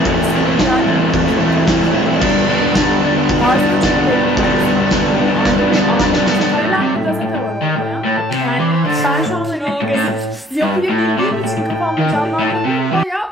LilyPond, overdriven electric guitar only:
\new Staff \with { instrumentName = "Overdriven electric guitar" } { \clef bass \time 4/4 \key a \minor \tempo 4 = 111 <a, e a c' e'>8 <e a c' e'>16 <a c' e'>16 <a, e a c' e'>8 <e a c' e'>16 <a c' e'>8 <a c' e'>16 <e a c' e'>8 <a, e a c' e'>16 <a c' e'>16 <e a c' e'>16 <a c' e'>16 | <g, d g b d'>8 <d g b d'>16 <g b d'>16 <g, d g b d'>8 <d g b d'>16 <g b d'>8 <g b d'>16 <d g b d'>8 <g, d g b d'>16 <g b d'>16 <d g b d'>16 <g b d'>16 | <g, d g b d'>8 <d g b d'>16 <g b d'>16 <g, d g b d'>8 <d g b d'>16 <g b d'>8 <g b d'>16 <d g b d'>8 <g, d g b d'>16 <g b d'>16 <d g b d'>16 <g b d'>16 | a,8 c16 a,16 a,16 a,16 a,8 dis16 a,8 a,16 a,16 c8 e16~ |
e16 d8. a,8 r8 a,16 a,16 a,8 r8 g,16 r16 | a,8 c16 a,16 a,16 a,16 a,8 dis16 a,8 a,16 a,16 c8 e16 | }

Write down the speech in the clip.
hani sitede bir yerde bir link yok yani kinoaya gidebileceğin. Varsa da çok derinlerde saklı yani. Ayrı bir alem orası. Paralel bir gazete var orada ya. Yani ben şu an hani yapıyı bildiğim için kafamda canlandırabiliyorum. Bayağı